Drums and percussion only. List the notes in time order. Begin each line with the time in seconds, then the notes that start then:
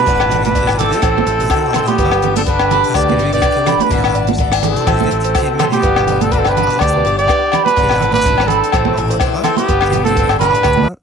0.07 kick, closed hi-hat
0.20 cross-stick, low agogo
0.31 closed hi-hat, low conga
0.45 closed hi-hat, high conga
0.55 kick, closed hi-hat
0.67 cross-stick, low agogo
0.79 closed hi-hat, low conga
0.92 closed hi-hat
1.02 kick, cross-stick, closed hi-hat, low agogo
1.18 high conga
1.27 closed hi-hat
1.40 closed hi-hat
1.50 kick, cross-stick, closed hi-hat, low agogo
1.73 cross-stick, closed hi-hat, low conga, low agogo
1.87 closed hi-hat, high conga
1.98 kick, closed hi-hat
2.11 cross-stick, low agogo
2.22 closed hi-hat, low conga
2.36 closed hi-hat, high conga
2.46 kick, closed hi-hat
2.59 cross-stick, low agogo
2.71 closed hi-hat, low conga
2.84 closed hi-hat
2.94 kick, cross-stick, closed hi-hat, low agogo
3.10 high conga
3.19 closed hi-hat
3.33 closed hi-hat
3.42 kick, cross-stick, closed hi-hat, low agogo
3.66 cross-stick, closed hi-hat, low conga, low agogo
3.80 closed hi-hat, high conga
3.91 kick, closed hi-hat
4.04 cross-stick, low agogo
4.15 closed hi-hat
4.27 closed hi-hat, high conga
4.38 kick, closed hi-hat
4.52 cross-stick, low agogo
4.63 closed hi-hat, low conga
4.76 closed hi-hat
4.87 kick, cross-stick, closed hi-hat, low conga, low agogo
5.00 high conga
5.11 closed hi-hat
5.24 closed hi-hat
5.35 kick, cross-stick, closed hi-hat, low agogo
5.59 cross-stick, closed hi-hat, low conga, low agogo
5.72 closed hi-hat, high conga
5.83 kick, closed hi-hat
5.96 cross-stick, low agogo
6.07 closed hi-hat, low conga
6.21 closed hi-hat, high conga
6.32 kick, closed hi-hat
6.45 cross-stick, low agogo
6.57 closed hi-hat, low conga
6.70 closed hi-hat
6.79 kick, cross-stick, closed hi-hat, low agogo
7.06 closed hi-hat
7.19 closed hi-hat
7.28 kick, cross-stick, closed hi-hat, low agogo
7.52 cross-stick, closed hi-hat, low conga, low agogo
7.66 closed hi-hat, high conga
7.77 kick, closed hi-hat
7.89 cross-stick, low agogo
8.01 closed hi-hat, low conga
8.13 closed hi-hat, high conga
8.26 kick, closed hi-hat
8.38 cross-stick, low agogo
8.48 closed hi-hat, low conga
8.64 closed hi-hat
8.72 kick, cross-stick, closed hi-hat, low agogo
8.85 high conga
8.97 closed hi-hat
9.11 closed hi-hat
9.20 kick, cross-stick, closed hi-hat, low agogo
9.44 cross-stick, closed hi-hat, low conga, low agogo
9.57 closed hi-hat, high conga
9.68 kick, closed hi-hat
9.81 cross-stick, low agogo
9.92 closed hi-hat, low conga
10.05 closed hi-hat, high conga
10.17 kick, closed hi-hat
10.29 cross-stick, low agogo
10.41 closed hi-hat, low conga
10.55 closed hi-hat
10.63 kick, cross-stick, closed hi-hat, low agogo
10.77 high conga